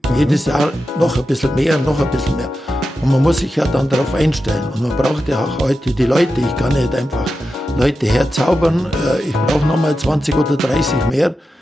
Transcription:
<<
  \new Staff \with { instrumentName = "Tine electric piano" } { \time 4/4 \key a \major \tempo 4 = 108 << { r1 | r1 | r2 r8. <gis' e''>16 <a' fis''>16 <b' gis''>8 r16 | r1 |
r1 | } \\ { <cis' e' gis' b'>16 r8 <cis' e' gis' b'>16 r8 <cis' e' gis' b'>8 r8 <cis' e' gis' b'>16 r16 <cis' e' gis' b'>8 <cis' dis' fis' ais'>8~ | <cis' dis' fis' ais'>8 r16 <cis' dis' fis' gis'>16 r8 <cis' dis' fis' ais'>8 r8 <cis' dis' fis' ais'>16 r16 <cis' dis' fis' ais'>8 r8 | <cis' e' gis' b'>16 r8 <cis' e' gis' b'>16 r8 <cis' e' gis' b'>8 r4. <cis' dis' fis' ais'>8~ | <cis' dis' fis' ais'>8 r16 <cis' dis' fis' ais'>16 r8 <cis' dis' fis' ais'>8 r8 <cis' dis' fis' b'>16 r16 <cis' dis' fis' ais'>8 r8 |
<cis' e' gis' b'>16 r8 <cis' e' gis' b'>16 r16 <cis' e' gis' cis''>8 r8. <cis' e' gis' b'>16 r8 <cis' e' gis' b'>16 <cis' dis' fis' ais'>8 | } >> }
  \new Staff \with { instrumentName = "Analog synth bass" } { \clef bass \time 4/4 \key a \major a,,8 r16 a,,16 r16 b,,16 r16 b,,16 r8 gis,,8 r16 a,,16 b,,16 ais,,16 | b,,8 r16 b,,16 r16 ais,,16 r16 cis,16 r8 ais,,8 r16 b,,16 g,,16 gis,,16 | a,,8 r16 a,,16 r16 b,,16 r16 b,,16 r8 gis,,8 r16 a,,16 b,,16 ais,,16 | b,,8 r16 b,,16 r16 ais,,16 r16 cis,16 r8 ais,,8 r16 b,,16 g,,16 gis,,16 |
a,,8 r16 a,16 a,,8 r8 cis,8 r8. a,,16 b,,16 ais,,16 | }
  \new DrumStaff \with { instrumentName = "Drums" } \drummode { \time 4/4 <hh bd>16 hh16 hh16 hh16 <hc sn>16 hh16 hh16 hh16 <hh bd>16 hh16 <hh bd>16 hh16 <hc sn>16 hh16 hh16 hh16 | <hh bd>16 hh16 hh16 hh16 <hc sn>16 hh16 hh16 hh16 <hh bd>16 hh16 <hh bd>16 hh16 <hc sn>16 hh16 <hh bd>16 <hh bd>16 | <hh bd>16 hh16 hh16 hh16 <hc sn>16 hh16 hh16 hh16 <hh bd>16 hh16 <hh bd>16 hh16 <hc sn>16 hh16 hh16 hh16 | <hh bd>16 hh16 hh16 hh16 <hc sn>16 hh16 hh16 hh16 <hh bd>16 hh16 <hh bd>16 hh16 <hc sn>16 hh16 <hh bd>16 hh16 |
<cymc bd>8 hh16 hh16 <hc sn>8 hho16 hh16 <hh bd>8 <hh bd>16 hh16 <hc sn>16 hh16 hh16 hh16 | }
>>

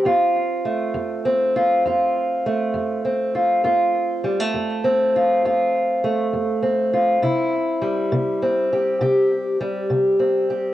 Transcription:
\new Staff \with { instrumentName = "Steel-string acoustic guitar" } { \time 12/8 \key f \lydian \tempo 4. = 67 << { f'4 a4 c'8 f'8 f'4 a4 c'8 f'8 | f'4 g16 a8. c'8 f'8 f'4 a4 c'8 f'8 | e'4 g4 c'8 g'8 g'4 g4 c'8 g'8 | } \\ { f,4 r8 f,4 r8 f,4 r8 f,4 r8 | f,4 r8 f,4 r8 f,4 r8 f,4 r8 | c4 r8 c4 r8 c4 r8 c4 r8 | } >> }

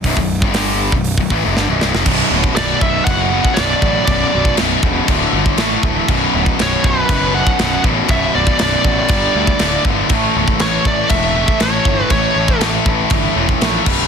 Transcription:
<<
  \new Staff \with { instrumentName = "Lead electric guitar" } { \time 4/4 \key b \minor \tempo 4 = 120 r1 | r4 d''8 e''8 fis''4 d''4 | d''4 r2. | r4 cis''8 b'4 fis''4 r8 |
e''8 d''8 d''2~ d''8 r8 | r4 cis''8 d''8 e''4 cis''4 | cis''4 r2. | }
  \new Staff \with { instrumentName = "Distorted electric guitar" } { \clef bass \time 4/4 \key b \minor <b,, fis,>16 <b,, fis,>8 <g, d g>4 <b,, fis,>8 <b,, fis,>16 <a, e>16 <eis, c>16 <g, d>16 <b,, fis,>16 <c, g,>16 <eis, c>16 | <b,, fis, b,>8 <b,, fis, b,>8 <b,, fis, b,>8 <b,, fis, b,>8 <b,, fis, b,>8 <b,, fis, b,>8 <b,, fis, b,>8 <b,, fis, b,>8 | <b,, fis, b,>8 <b,, fis, b,>8 <b,, fis, b,>8 <b,, fis, b,>8 <d, a, d>8 <d, a, d>8 <a, e a>8 <a, e a>8 | <b,, fis, b,>8 <b,, fis, b,>8 <b,, fis, b,>8 <b,, fis, b,>8 <b,, fis, b,>8 <b,, fis, b,>8 <b,, fis, b,>8 <b,, fis, b,>8 |
<b,, fis, b,>8 <b,, fis, b,>8 <b,, fis, b,>8 <b,, fis, b,>8 <g, d g>8 <g, d g>8 <d, a, d>8 <d, a, d>8 | <a, e a>8 <a, e a>8 <a, e a>8 <a, e a>8 <a, e a>8 <a, e a>8 <a, e a>8 <a, e a>8 | <a, e a>8 <a, e a>8 <a, e a>8 <a, e a>8 <a, e a>8 <a, e a>8 <a, e a>8 <g, d g>8 | }
  \new Staff \with { instrumentName = "Distorted electric guitar" } { \clef bass \time 4/4 \key b \minor <b,, fis,>16 <b,, fis,>8 <g, d g>4 <b,, fis,>8 <b,, fis,>16 <a, e>16 <eis, c>16 <g, d>16 <b,, fis,>16 <c, g,>16 <eis, c>16 | <b,, fis, b,>8 <b,, fis, b,>8 <b,, fis, b,>8 <b,, fis, b,>8 <b,, fis, b,>8 <b,, fis, b,>8 <b,, fis, b,>8 <b,, fis, b,>8 | <b,, fis, b,>8 <b,, fis, b,>8 <b,, fis, b,>8 <b,, fis, b,>8 <d, a, d>8 <d, a, d>8 <a, e a>8 <a, e a>8 | <b,, fis, b,>8 <b,, fis, b,>8 <b,, fis, b,>8 <b,, fis, b,>8 <b,, fis, b,>8 <b,, fis, b,>8 <b,, fis, b,>8 <b,, fis, b,>8 |
<b,, fis, b,>8 <b,, fis, b,>8 <b,, fis, b,>8 <b,, fis, b,>8 <g, d g>8 <g, d g>8 <d, a, d>8 <d, a, d>8 | <a, e a>8 <a, e a>8 <a, e a>8 <a, e a>8 <a, e a>8 <a, e a>8 <a, e a>8 <a, e a>8 | <a, e a>8 <a, e a>8 <a, e a>8 <a, e a>8 <a, e a>8 <a, e a>8 <a, e a>8 <g, d g>8 | }
  \new Staff \with { instrumentName = "Overdriven electric guitar" } { \clef bass \time 4/4 \key b \minor r1 | <b,, fis, b,>2~ <b,, fis, b,>8 <b,, fis, b,>8 <b,, fis, b,>4 | <b,, fis, b,>2 <d, a, d>4 <a, e a>4 | <b,, fis, b,>2~ <b,, fis, b,>8 <b,, fis, b,>8 <b,, fis, b,>4 |
<b,, fis, b,>2 <g, d g>4 <d, a, d>4 | <a, e a>2~ <a, e a>8 <a, e a>8 <a, e a>4 | <a, e a>2~ <a, e a>8 <a, e a>8 <a, e a>8 <g, d g>8 | }
  \new Staff \with { instrumentName = "Picked electric bass" } { \clef bass \time 4/4 \key b \minor b,,,16 b,,,8 g,,4 b,,,8 b,,,16 a,,16 eis,,16 g,,16 b,,,16 c,,16 eis,,16 | b,,,8 d,,8 b,,,8 b,,,8 fis,,4 b,,,8 a,,8 | b,,,8 b,,,8 b,,,8 e,,8 d,,8 g,,8 a,,8 d,,8 | b,,,8 d,,8 b,,,8 b,,,8 fis,,4 b,,,8 a,,8 |
b,,,8 b,,,8 b,,,8 a,,8 g,,8 d,8 d,,8 g,,8 | a,,8 cis,,8 a,,8 a,,8 e,,4 a,,8 g,,8 | a,,8 a,,8 a,,8 a,,8 g,,8 e,,8 ais,,8 b,,,8 | }
  \new DrumStaff \with { instrumentName = "Drums" } \drummode { \time 4/4 <hho bd>16 bd8 bd16 <hho sn>8. bd16 hho16 bd16 bd8 sn8 sn16 sn16 | <cymc bd>8. bd16 <cymc sn>8 bd8 <cymc bd>8. bd16 <cymc sn>8 bd8 | <cymc bd>8. bd16 <cymc sn>8 bd8 <cymc bd>8. bd16 <cymc sn>8 bd8 | <cymc bd>8. bd16 <cymc sn>8 bd8 <cymc bd>8. bd16 <cymc sn>8 bd8 |
<cymc bd>8. bd16 <cymc sn>8 bd8 <cymc bd>8. bd16 <cymc sn>8 bd8 | <cymc bd>8. bd16 <cymc sn>8 bd8 <cymc bd>8. bd16 <cymc sn>8 bd8 | <cymc bd>8. bd16 <cymc sn>8 bd8 <cymc bd>8. bd16 <cymc sn>8 <cymc bd>8 | }
>>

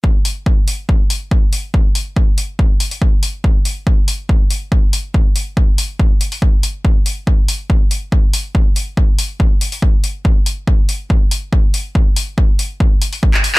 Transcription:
\new DrumStaff \with { instrumentName = "Drums" } \drummode { \time 4/4 \tempo 4 = 141 bd8 hho8 bd8 hho8 bd8 hho8 bd8 hho8 | bd8 hho8 bd8 hho8 bd8 hho16 hho16 bd8 hho8 | bd8 hho8 bd8 hho8 bd8 hho8 bd8 hho8 | bd8 hho8 bd8 hho8 bd8 hho16 hho16 bd8 hho8 |
bd8 hho8 bd8 hho8 bd8 hho8 bd8 hho8 | bd8 hho8 bd8 hho8 bd8 hho16 hho16 bd8 hho8 | bd8 hho8 bd8 hho8 bd8 hho8 bd8 hho8 | bd8 hho8 bd8 hho8 bd8 hho16 hho16 bd16 hc16 hho16 hc16 | }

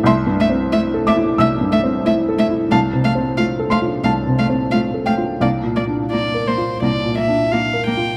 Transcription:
<<
  \new Staff \with { instrumentName = "Violin" } { \time 4/4 \key c \mixolydian \tempo 4 = 89 e''8 e''8 e''8 e''8 e''8 e''8 e''8 e''8 | f''8 f''8 f''8 f''8 f''8 f''8 f''8 f''8 | d''8 d''8 d''8 c''8 d''8 e''8 f''8 g''8 | }
  \new Staff \with { instrumentName = "Felt piano" } { \time 4/4 \key c \mixolydian << { c'''4. d'''8 e'''2 | a''4. c'''8 a''4. g''8 | f''2. r4 | } \\ { \tuplet 3/2 { <c, e'>8 g,8 c'8 e'8 a'8 e'8 c,8 g,8 c'8 e'8 a'8 e'8 } | \tuplet 3/2 { c,8 c8 c'8 f'8 a'8 f'8 c,8 c8 c'8 f'8 a'8 f'8 } | \tuplet 3/2 { c,8 bes,8 d'8 f'8 bes'8 f'8 c,8 bes,8 d'8 f'8 bes'8 f'8 } | } >> }
  \new Staff \with { instrumentName = "Cello" } { \time 4/4 \key c \mixolydian a8 a8 a8 a8 a8 a8 a8 a8 | a8 a8 a8 a8 a8 a8 a8 a8 | bes8 bes8 bes8 bes8 bes8 bes8 bes8 bes8 | }
>>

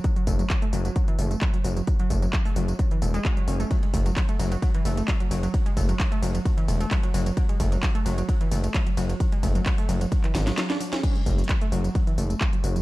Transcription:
<<
  \new Staff \with { instrumentName = "Synth arpeggio sound" } { \clef bass \time 4/4 \key fis \minor \tempo 4 = 131 fis16 fis16 a16 fis16 fis16 a16 fis16 fis16 fis16 e16 a16 a16 fis16 fis16 fis16 fis16 | fis16 fis16 a16 fis16 fis16 a16 fis16 fis16 fis16 e16 a16 gis16 fis'16 fis16 cis'16 a16 | fis16 gis16 a16 fis16 fis16 a16 fis16 fis16 fis16 e16 a16 a16 fis16 fis16 fis16 fis16 | fis16 gis16 a16 fis16 fis16 a16 fis16 fis16 fis16 e16 a16 a16 fis16 fis16 fis16 fis16 |
fis16 gis16 a16 fis16 fis16 a16 fis16 fis16 fis16 e16 a16 a16 fis16 fis16 fis16 fis16 | fis16 gis16 a16 fis16 fis16 a16 fis16 fis16 fis16 e16 fis16 fis16 fis16 d'16 fis16 cis'16 | fis16 gis16 a16 fis16 fis16 a16 fis16 fis16 fis16 e16 a16 a16 fis16 fis16 fis16 fis16 | }
  \new Staff \with { instrumentName = "Analog synth bass" } { \clef bass \time 4/4 \key fis \minor r8 fis,,8 r8 fis,,8 r8 fis,,8 r8 fis,,8 | r8 fis,,8 r8 fis,,8 r8 e,,8 r8 fis,,8 | r8 fis,,8 r8 fis,,8 r8 fis,,8 r8 fis,,8 | r8 fis,,8 r8 fis,,8 r8 e,,8 r8 fis,,8 |
r8 fis,,8 r8 fis,,8 r8 fis,,8 r8 fis,,8 | r8 fis,,8 r8 fis,,8 r8 gis,,8 r4 | r8 fis,,8 r8 fis,,8 r8 fis,,8 r8 fis,,8 | }
  \new DrumStaff \with { instrumentName = "Drums" } \drummode { \time 4/4 <hh bd tamb>16 hh16 <hho bd tamb>16 <hh tamb>16 <hc hh bd tamb>16 hh16 <hho tamb>16 <hh tamb>16 <hh bd tamb>16 hh16 <hho tamb>16 <hh tamb>16 <hc hh bd>16 hh16 <hho tamb>16 <hh tamb>16 | <hh bd tamb>16 hh16 <hho bd tamb>16 <hh tamb>16 <hc hh bd tamb>16 hho16 <hho tamb>16 <hh tamb>16 <hh bd tamb>16 hh16 <hho tamb>16 <hh tamb>16 <hc hh bd tamb>16 hh16 <hho tamb>16 <hh tamb>16 | <hh bd cymr tamb>16 <hh cymr>16 <hho bd cymr tamb>16 <hh cymr tamb>16 <hc hh bd cymr tamb>16 <hh cymr>16 <hho cymr tamb>16 <hh cymr tamb>16 <hh bd cymr tamb>16 <hh cymr>16 <hho cymr tamb>16 <hh cymr tamb>16 <hc hh bd cymr tamb>16 <hh cymr>16 <hho cymr tamb>16 <hh cymr tamb>16 | <hh bd cymr tamb>16 <hh cymr>16 <hho bd cymr tamb>16 <hh cymr tamb>16 <hc hh bd cymr tamb>16 <hh cymr>16 <hho cymr tamb>16 <hh cymr tamb>16 <hh bd cymr tamb>16 <hh cymr>16 <hho cymr tamb>16 <hh cymr tamb>16 <hc hh bd cymr tamb>16 <hh cymr>16 <hho cymr tamb>16 <hh cymr tamb>16 |
<hh bd cymr tamb>16 <hh cymr>16 <hho bd cymr tamb>16 <hh cymr tamb>16 <hc hh bd cymr tamb>16 <hh cymr>16 <hho cymr tamb>16 <hh cymr tamb>16 <hh bd cymr tamb>16 <hh cymr>16 <hho cymr tamb>16 <hh cymr tamb>16 <hc hh bd cymr tamb>16 <hh cymr>16 <hho cymr tamb>16 <hh cymr tamb>16 | <hh bd cymr tamb>16 <hh cymr>16 <hho bd cymr tamb>16 <hh cymr tamb>16 <hc hh bd cymr tamb>16 <hho cymr>16 <hho cymr tamb>16 <hh cymr tamb>16 <hh bd cymr tamb>16 <hc hh cymr>16 <hho cymr sn tamb>16 <hh cymr sn tamb>16 <hc hh cymr sn tamb>16 <hh cymr sn>16 <hho cymr tamb>16 <hh cymr sn tamb>16 | <cymc hh bd cymr tamb>16 hh16 <hho bd tamb>16 <hh tamb>32 hh32 <hc hh bd cymr tamb>16 hh16 <hho tamb>16 <hh tamb>16 <hh bd cymr tamb>16 hh16 <hho tamb>16 <hh tamb>16 <hc hh bd cymr tamb>16 hh16 <hho tamb>16 <hh tamb>16 | }
>>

